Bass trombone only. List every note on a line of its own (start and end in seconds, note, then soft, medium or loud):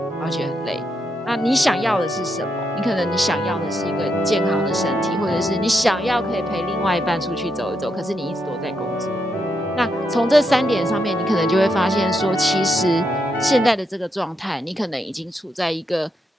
0.00 0.12 C#3 medium
0.10 0.68 E3 medium
0.68 1.28 B2 medium
1.26 1.54 D3 medium
1.55 1.83 C#3 medium
1.84 1.97 B2 medium
2.12 2.40 A2 medium
2.41 2.97 C#3 medium
2.98 3.28 F#2 medium
3.27 3.54 G#2 medium
3.55 4.11 G2 loud
4.12 4.68 G2 loud
4.70 5.26 A2 medium
5.27 5.63 E2 medium
5.85 7.85 D2 medium
8.19 8.45 D3 medium
8.47 8.76 C#3 medium
8.77 9.04 B2 medium
9.05 9.35 A2 medium
9.34 9.64 G2 medium
9.63 9.90 F#2 medium
9.91 10.47 G2 medium
10.48 11.04 A2 medium
11.05 11.61 A2 medium
11.61 12.17 F#2 medium
12.18 12.74 A2 medium
12.75 12.88 A2 medium
13.04 13.17 B2 medium
13.33 13.61 A2 medium
13.61 13.68 G#2 medium